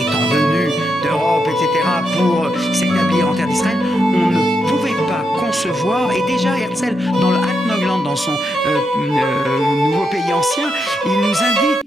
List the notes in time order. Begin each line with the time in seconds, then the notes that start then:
Already playing: G2 E3 G3 A3 B3 C#4
0.06 A2 E5 E6
0.21 B5
0.30 C#5 C#6
0.41 E3 A3 C#4
0.65 D5 D6
0.77 E3 A3 C#4 C#5 C#6
1.00 B4 B5
1.12 E3 A3 C#4 A4 A5
1.47 B2 B4 B5 C#6
1.82 F#3 B3 D4 C#5 C#6
2.05 D5 D6
2.17 F#3 B3 D4 B4 B5
2.42 B4
2.53 F#3 B3 D4 D5 E6
2.59 D6
2.89 G2 C#5 E6
2.94 C#6
3.11 B4 B5
3.21 G3 B3
3.26 D4
3.46 A4 A5
3.59 G3 B3 D4 C#5 C#6
3.81 B4 B5
3.93 G3 B3 D4 A4 A5
4.29 A2 A4 A5
4.63 E3 A3 C#4 B4 B5
4.87 C#5 C#6
4.98 E3 A3 C#4 A4 B5
5.03 A5
5.22 A4 A5
5.34 E3 A3 C#4 C#5 C#6
5.62 C#5 C#6
5.69 B2 B4 B5
5.86 C#6
5.90 B5
6.03 F#3 B3 D4 A5
6.07 B5
6.40 F#3 B3 D4
6.75 F#3 B3 D4
7.06 A5
7.11 B4 B5
7.46 C#5 C#6
7.68 D5 D6
7.82 B4 B5 C#6
8.05 B4 B5
8.17 D5 D6
8.53 C#5 C#6
8.75 B4 B5
9.09 A4 A5
9.21 C#5 C#6 E6
9.46 B4
9.57 A4 A5
9.93 G4 G5
10.28 B4 B5
10.50 D5 D6
10.63 E5 F#6
10.68 E6
10.85 C#5 C#6
10.98 B4 B5
11.20 D5 D6
11.32 E5 E6
11.55 C#5 C#6